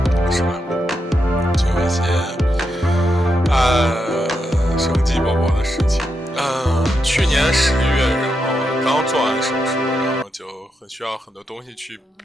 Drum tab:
CC |----------------|----------------|----------------|----------------|
CP |--------x-------|--------x-------|--------x-------|--------x-------|
SD |----------------|----------------|----------------|----------------|
BD |o---------o---o-|------o---------|o---------o---o-|---o--o---------|

CC |---x------------|----------------|
CP |----------------|----------------|
SD |o---------------|----------------|
BD |o--o------------|----------------|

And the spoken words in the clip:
是吧，就有一些呃生机勃勃的事情。嗯，去年十月，然后刚做完手术，然后就很需要很多东西去。